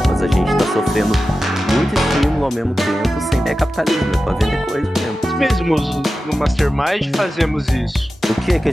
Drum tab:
HH |x-x-x-o---------|x-x-x-x-xxxxx-x-|x-x-x-x-x-xxx-x-|x-x-x-x-x-xxx-x-|
CP |----x---x-xxx-xx|----x-------x---|----x-------x---|----x-------x---|
SD |----o-----------|----o-------o---|----o-------o---|----o-------o---|
BD |o-o-----o-------|o-----o-o-o---o-|o-------o------o|o-----o-o-o---o-|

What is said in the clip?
mas a gente tá sofrendo muito estímulo ao mesmo tempo, sem é capitalismo, é pra vender coisa mesmo. Nós mesmos no Mastermind fazemos isso. O que que a